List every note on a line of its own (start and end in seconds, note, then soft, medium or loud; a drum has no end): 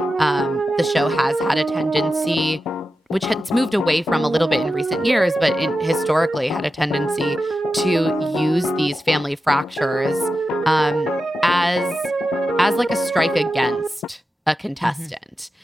0.00 0.44 F#4 medium
0.11 muted clean electric guitar stroke soft
0.39 0.53 F#3 medium
0.39 0.53 C#4 medium
0.39 0.53 F4 medium
0.39 1.15 G#4 loud
0.39 0.54 A#4 medium
0.55 muted clean electric guitar stroke soft
0.68 muted clean electric guitar stroke soft
0.83 muted clean electric guitar stroke medium
0.96 1.10 F#3 medium
0.96 1.10 C#4 medium
0.96 1.10 F4 medium
0.96 1.11 A#4 medium
1.12 1.23 F#3 medium
1.12 1.23 C#4 medium
1.12 1.23 F4 medium
1.12 1.50 A#4 loud
1.12 1.23 A#4 medium
1.24 muted clean electric guitar stroke soft
1.40 1.51 F#3 medium
1.40 1.52 C#4 medium
1.40 1.52 F4 medium
1.40 1.53 A#4 medium
1.52 2.34 D#4 medium
1.52 muted clean electric guitar stroke soft
1.68 muted clean electric guitar stroke soft
1.80 muted clean electric guitar stroke medium
1.96 2.08 F#3 medium
1.96 2.08 C#4 medium
1.96 2.08 F4 medium
1.96 2.08 G#4 medium
2.09 muted clean electric guitar stroke soft
2.24 muted clean electric guitar stroke soft
2.37 2.55 F#3 medium
2.37 2.52 C#4 medium
2.37 2.52 F4 loud
2.37 2.53 A#4 medium
2.53 muted clean electric guitar stroke soft
2.66 2.80 F#3 medium
2.66 2.80 C#4 medium
2.66 2.80 F4 medium
2.66 2.80 A#4 medium
2.82 muted clean electric guitar stroke soft
3.10 muted clean electric guitar stroke medium
3.22 3.40 F#3 medium
3.22 3.38 C#4 medium
3.22 3.38 F4 medium
3.22 3.37 G#4 medium
3.39 muted clean electric guitar stroke soft
3.50 3.68 F#3 medium
3.50 3.66 C#4 medium
3.50 3.66 F4 medium
3.50 3.65 G#4 medium
3.67 muted clean electric guitar stroke soft
3.79 3.93 F#3 medium
3.79 3.94 C#4 medium
3.79 3.94 F4 medium
3.79 3.94 A#4 medium
3.94 muted clean electric guitar stroke soft
4.07 4.25 F#3 medium
4.07 4.38 A#3 medium
4.07 4.23 C#4 medium
4.07 4.23 F4 medium
4.07 4.22 G#4 medium
4.23 muted clean electric guitar stroke medium
4.36 4.66 D#4 medium
4.36 muted clean electric guitar stroke soft
4.51 4.62 F#3 medium
4.51 4.63 C#4 medium
4.51 4.63 F4 medium
4.51 4.63 G#4 medium
4.64 4.94 F#4 medium
4.64 muted clean electric guitar stroke medium
4.92 5.07 F#3 medium
4.92 5.07 C#4 medium
4.92 5.07 F4 medium
4.92 5.10 A#4 loud
4.92 5.07 A#4 medium
5.09 5.68 C#5 loud
5.09 muted clean electric guitar stroke soft
5.20 muted clean electric guitar stroke soft
5.36 muted clean electric guitar stroke soft
5.48 5.63 F#3 medium
5.48 5.63 C#4 medium
5.48 5.63 F4 medium
5.48 5.62 A#4 medium
5.63 5.75 F#3 medium
5.63 5.76 C#4 medium
5.63 5.76 F4 medium
5.63 5.76 A#4 medium
5.68 6.09 A4 medium
5.77 muted clean electric guitar stroke soft
5.92 6.04 F#3 medium
5.92 6.04 C#4 medium
5.92 6.04 F4 medium
5.92 6.05 A#4 medium
6.05 muted clean electric guitar stroke soft
6.09 6.35 A#4 medium
6.21 muted clean electric guitar stroke soft
6.34 muted clean electric guitar stroke soft
6.50 6.61 F#3 medium
6.50 6.62 C#4 medium
6.50 6.62 F4 medium
6.50 6.62 G#4 medium
6.62 muted clean electric guitar stroke soft
6.78 muted clean electric guitar stroke soft
6.91 7.09 F#3 medium
6.91 7.07 C#4 medium
6.91 7.07 F4 medium
6.91 7.20 G#4 medium
6.91 7.07 A#4 medium
7.07 muted clean electric guitar stroke soft
7.20 7.34 F#3 medium
7.20 7.35 C#4 medium
7.20 7.35 F4 medium
7.20 7.35 A#4 medium
7.20 7.36 A#4 medium
7.36 7.50 A4 loud
7.36 muted clean electric guitar stroke soft
7.51 7.96 G#4 medium
7.65 muted clean electric guitar stroke soft
7.77 7.95 F#3 medium
7.77 7.93 C#4 medium
7.77 7.92 F4 medium
7.77 7.92 G#4 medium
7.93 8.37 D#4 medium
7.93 muted clean electric guitar stroke medium
8.05 8.23 F#3 medium
8.05 8.21 C#4 medium
8.05 8.21 F4 medium
8.05 8.20 G#4 medium
8.22 muted clean electric guitar stroke soft
8.34 8.48 F#3 medium
8.34 8.49 C#4 medium
8.34 8.49 F4 medium
8.34 8.88 F#4 medium
8.34 8.49 A#4 medium
8.51 muted clean electric guitar stroke soft
8.64 8.81 F#3 medium
8.64 8.80 C#4 loud
8.64 8.79 F4 medium
8.64 8.79 G#4 loud
8.80 muted clean electric guitar stroke soft
8.92 muted clean electric guitar stroke soft
9.07 9.18 F#3 soft
9.07 9.19 C#4 medium
9.07 9.19 F4 medium
9.07 9.19 G#4 medium
9.20 muted clean electric guitar stroke soft
9.49 9.63 F#3 medium
9.49 9.63 C#4 medium
9.49 9.63 F4 medium
9.49 9.63 A#4 medium
9.64 muted clean electric guitar stroke soft
9.76 10.07 G#4 medium
9.76 muted clean electric guitar stroke soft
9.93 muted clean electric guitar stroke soft
10.05 10.19 F#3 medium
10.05 10.20 C#4 medium
10.05 10.20 F4 medium
10.05 10.19 A#4 medium
10.05 10.23 A#4 medium
10.21 10.32 F#3 medium
10.21 10.33 C#4 medium
10.21 10.33 F4 medium
10.21 10.48 A4 medium
10.21 10.32 A#4 medium
10.33 muted clean electric guitar stroke soft
10.49 10.61 F#3 medium
10.49 10.62 C#4 medium
10.49 10.61 F4 medium
10.49 10.64 G#4 medium
10.49 10.63 A#4 medium
10.62 11.09 A#4 medium
10.62 muted clean electric guitar stroke soft
10.78 muted clean electric guitar stroke soft
10.91 muted clean electric guitar stroke soft
11.06 11.18 F#3 medium
11.06 11.18 C#4 medium
11.06 11.19 F4 medium
11.06 11.19 G#4 medium
11.06 11.20 C#5 medium
11.19 11.46 D#5 medium
11.19 muted clean electric guitar stroke soft
11.35 muted clean electric guitar stroke medium
11.48 11.65 F#3 medium
11.48 11.63 C#4 medium
11.48 11.62 F4 medium
11.48 11.62 A#4 medium
11.63 muted clean electric guitar stroke soft
11.76 11.90 F#3 medium
11.76 11.91 C#4 medium
11.76 11.91 F4 medium
11.76 11.91 A#4 medium
11.76 11.91 C#5 medium
11.91 12.05 D#5 loud
11.91 muted clean electric guitar stroke soft
12.04 12.51 C#5 medium
12.04 muted clean electric guitar stroke soft
12.21 muted clean electric guitar stroke soft
12.32 12.47 F#3 medium
12.32 12.47 C#4 medium
12.32 12.47 F4 medium
12.32 12.46 G#4 medium
12.47 12.59 F#3 medium
12.47 12.60 C#4 medium
12.47 12.60 F4 medium
12.47 12.59 G#4 medium
12.47 12.87 A#4 loud
12.60 12.79 F#3 medium
12.60 12.77 C#4 medium
12.60 12.76 F4 medium
12.60 12.76 G#4 medium
12.77 muted clean electric guitar stroke medium
12.89 13.04 F#3 medium
12.89 13.04 C#4 medium
12.89 13.04 F4 medium
12.89 13.05 A#4 medium
12.89 13.36 C#5 loud
13.06 muted clean electric guitar stroke soft
13.18 13.36 F#3 loud
13.18 13.34 C#4 loud
13.18 13.33 F4 medium
13.18 13.33 G#4 loud
13.33 13.87 G#4 medium
13.33 muted clean electric guitar stroke soft
13.46 muted clean electric guitar stroke soft
13.62 13.73 F#3 soft
13.62 13.74 C#4 medium
13.62 13.74 F4 medium
13.62 13.74 G#4 medium
13.75 muted clean electric guitar stroke soft
14.03 14.09 F#3 medium
14.03 14.09 C#4 medium
14.03 14.09 F4 medium
14.03 14.09 A#4 medium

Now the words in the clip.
um, the show has had a tendency, which it's moved away from a little bit in recent years, but in, historically had a tendency to use these family fractures um, as as like a strike against a contestant.